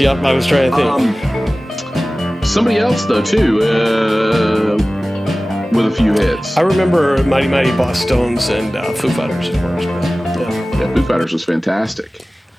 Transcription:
0.04 F2 C5, kick, closed hi-hat
0.27 F2 A3 A4, closed hi-hat
0.39 C5
0.51 D#4 D#5, snare, closed hi-hat
0.74 F2 F3 A3 F5, closed hi-hat
0.87 C5
0.98 A2 A#3 A4, closed hi-hat
1.11 C4
1.22 C2 C3 D#4 C5, kick, closed hi-hat
1.34 A4
1.45 A3 C5, kick, snare, closed hi-hat
1.70 A#3 D#5, closed hi-hat
1.82 C4 C5
1.93 D#2 F2 D#5, snare, closed hi-hat
2.18 F2 A3 D5, closed hi-hat
2.30 C5
2.42 G2 D5, kick, closed hi-hat
2.65 G2 A#3 F4, closed hi-hat
2.78 A#4
2.89 F4 D5, snare, closed hi-hat
3.12 G2 G3 A#3 C5, closed hi-hat
3.26 A4
3.37 C3 C4 A#4, kick, closed hi-hat
3.60 D2 D3 D#4 D5, closed hi-hat
3.73 F4 G4
3.85 A#3 A#4, closed hi-hat
4.08 C4 A4, closed hi-hat
4.20 C5
4.32 F2 G2 A4, snare, closed hi-hat
4.55 G2 A#3 C5, closed hi-hat
4.68 A4
4.78 G2 C5, kick, closed hi-hat
5.03 G2 A#3 A4, closed hi-hat
5.15 C5
5.26 F4 D#5, snare, closed hi-hat
5.49 G2 G3 A#3 F5, closed hi-hat
5.63 C5
5.73 C3 A#3 A4, closed hi-hat
5.85 C4
5.98 D2 D3 F4 C5, kick, closed hi-hat
6.09 A4
6.22 A#3 C5, kick, closed hi-hat
6.45 C4 D#5, closed hi-hat
6.57 C5
6.70 F2 A2 D#5, snare, closed hi-hat
6.92 G2 D5, closed hi-hat
7.05 C5
7.17 F2 D#5, kick, closed hi-hat
7.41 F2 A3 G4, closed hi-hat
7.54 A4
7.64 D#4 D5, snare, closed hi-hat
7.88 F2 F3 A3 C5, closed hi-hat
8.01 A4
8.12 A2 C4 C5, kick, closed hi-hat
8.36 C2 C3 D#4 D#5, closed hi-hat
8.48 A4
8.59 A3 C5, closed hi-hat
8.83 A#3 A4, closed hi-hat
8.95 C4 C5
9.06 D#2 F2 A4, snare, closed hi-hat
9.29 F2 A3 C5, closed hi-hat
9.42 A4
9.53 F2 C5, kick, closed hi-hat
9.77 F2 A3 A4, snare, closed hi-hat
9.89 C5
10.00 D#4 D#5, snare, closed hi-hat
10.25 F2 F3 A3 F5, snare, closed hi-hat
10.36 C5
10.48 A2 C4 A4, snare, closed hi-hat
10.72 C2 C3 D#4 C5, kick, closed hi-hat
10.84 A4
10.95 A3 C5, kick, closed hi-hat
11.20 C4 D#5, closed hi-hat

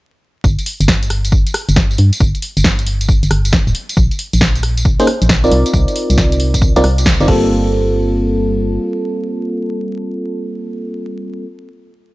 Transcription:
0.44 G1, kick, tambourine
0.59 closed hi-hat, tambourine
0.66 open hi-hat
0.80 G1, closed hi-hat, tambourine
0.88 kick, snare, tambourine
1.03 closed hi-hat, tambourine
1.10 cross-stick, open hi-hat
1.25 closed hi-hat, tambourine
1.32 kick, tambourine
1.47 closed hi-hat, tambourine
1.54 cross-stick, open hi-hat
1.69 G1, closed hi-hat, tambourine
1.76 kick, snare, tambourine
1.91 tambourine
1.98 G2, open hi-hat
2.13 closed hi-hat, tambourine
2.20 G1, kick, tambourine
2.35 closed hi-hat, tambourine
2.42 open hi-hat
2.57 G1, closed hi-hat, tambourine
2.64 kick, snare
2.79 closed hi-hat, tambourine
2.87 open hi-hat
3.01 closed hi-hat, tambourine
3.09 kick, tambourine
3.23 G1, closed hi-hat, tambourine
3.31 G1, cross-stick, open hi-hat
3.45 closed hi-hat, tambourine
3.53 kick, snare, tambourine
3.67 D1, tambourine
3.75 open hi-hat
3.89 closed hi-hat, tambourine
3.97 A#1, kick, tambourine
4.11 closed hi-hat, tambourine
4.19 open hi-hat
4.33 A#1, closed hi-hat, tambourine
4.41 kick, snare
4.55 closed hi-hat, tambourine
4.63 cross-stick, open hi-hat
4.78 closed hi-hat, tambourine
4.85 kick, tambourine
5.00 A#3 C#4 D#4 G#4 C5, closed hi-hat, tambourine
5.07 cross-stick, open hi-hat
5.22 A#1, closed hi-hat, tambourine
5.29 kick, snare, tambourine
5.44 C4 D#4 F4 A#4 D5, tambourine
5.51 C2, open hi-hat
5.66 closed hi-hat, tambourine
5.73 C2, kick, tambourine
5.88 closed hi-hat, tambourine
5.96 open hi-hat
6.10 C2, closed hi-hat, tambourine
6.18 kick, snare, tambourine
6.32 closed hi-hat, tambourine
6.40 open hi-hat
6.54 kick, closed hi-hat, tambourine
6.62 kick, tambourine
6.76 C2 C4 D#4 F4 A#4 D5, closed hi-hat, tambourine
6.84 C2, cross-stick, open hi-hat
6.98 closed hi-hat, tambourine
7.06 kick, snare, tambourine
7.20 G1 C4 D#4 F4 A#4 D5, tambourine
7.28 G1 G3 A#3 C4 F4 A4, kick, crash

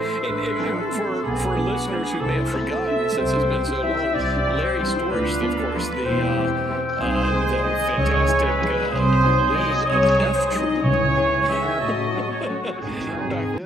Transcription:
Already playing: A3 E4 C5 C6 E6
0.26 A1 A2 D4 B4
0.58 E3 C4 E4 A4
0.76 A4
0.92 E3 C4 E4 A4
1.23 B1 B2 B3 G#4 B5 D6
1.55 G#3 B3 D4
1.72 F#4
1.88 G#3 B3 D4 G#4
2.20 C2 C3 C4 E4 A4 A5 E6
2.35 E4
2.52 A3 C4 E4 A4
2.86 A3 C4 E4 E5
3.17 C2 C3 C4 G4 C5 G5 E6
3.50 E3 G3 E4 G4
3.82 E3 G3 E4 G4 E5
4.14 C2 C3 G4 D5
4.46 E3 G3 E4 G4
4.62 C5
4.79 E3 G3 E4 G4
5.09 D2 D4 F4 B4 F5 D6
5.41 F3 B3 D4 F4 G4
5.57 A4
5.74 F3 B3 D4 F4 B4
6.05 E1 E2 C4 E4 C5 G5 E6
6.21 G4
6.37 E3 C4 G4
6.69 E3 C4 G4
7.00 C2 C3 G#3 D#4 C5 G#5 D#6
7.32 D#3 G#3 C4 G#4
7.63 D#3 G#3 C4 G#4 D#5
7.95 C#2 C#3 C#5 E6
8.27 E3 G#3 E4 G#4
8.43 B4
8.60 E3 G#3 E4 G#4
8.91 C2 C3 F#3 C4 C5 G#5 D#6
9.23 F#3 G#3 D#4 G#4
9.55 F#3 G#3 D#4 F#4 G#4 D#5
9.86 C2 C3 G#4 C#5
10.19 F#3 G#3 D#4 G#4
10.34 C5
10.51 F#3 G#3 D#4 G#4 D#5
10.82 C#2 C#3 E3 E4 C#5 G#5 C#6
11.16 E3 G#3 C#4 G#4
11.49 E3 G#3 C#4 G#4 E5
11.80 A1 A2 F#3 F#4 D#5 A5
12.13 F#3 A3 C#4 F#4
12.31 C#5
12.48 F#3 A3 C#4 F#4 A4
12.82 G#1 G#2 D#3 C4 G#4 G#5
12.89 G#2
12.97 G#2
13.04 G#2
13.12 G#2
13.16 D#3 C4 D#4 G#4
13.20 G#2
13.28 G#2
13.35 G#2
13.43 G#2
13.50 G#2 D#3 C4 D#4 G#4 C6

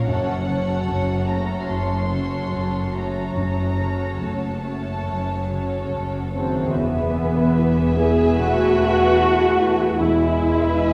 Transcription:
Already playing: A#2 F3 A#3 F4
0.06 F#1 F#2 C#4 F#4 A4 C#5 F#5
0.48 C#3 C#4 F#4 A4 C#5
0.88 F#1 F#2 C#3 F#4
1.28 A3 C#4 F#4 A4 C#5 A#5
1.68 F#1 F#2 C6
2.10 C#3 C#4 F#4 A4 C#5
2.52 F#1 F#2 F#4
2.94 A3 C#4 F#4 A4 C#5 A#5
3.36 F#1 F#2 A#5
3.78 C#3 C#4 F#4 A4 C#5
4.21 F#1 F#2 A3 F#4 A5
4.64 A3 C#4 F#4 A4 C#5
5.06 F#1 F#2
5.49 C#3 C#4 F#4 A4 C#5
5.91 F#1 F#2 F#4
6.33 C#3 D#3 A3 C4 F#4 A4 C5 C#5
6.58 E2
6.62 B3
6.67 G#4
6.71 E2 B3 B4 E5
6.75 E1 E3 B3 B4 E5 G#5
6.96 G#4
7.15 E5
7.36 B4
7.57 E4
7.77 G#4
7.96 B3 E4 G#4 G#5
8.18 G#4
8.37 B2 A3 F#4 F#5
8.59 G#4
8.79 E5
9.00 B4
9.20 E4
9.40 G#4
9.59 E4
9.80 G#4
9.99 E1 E2 G#3 E4 B4 E5 G#5
10.20 E4
10.40 E5
10.61 B4
10.81 E4

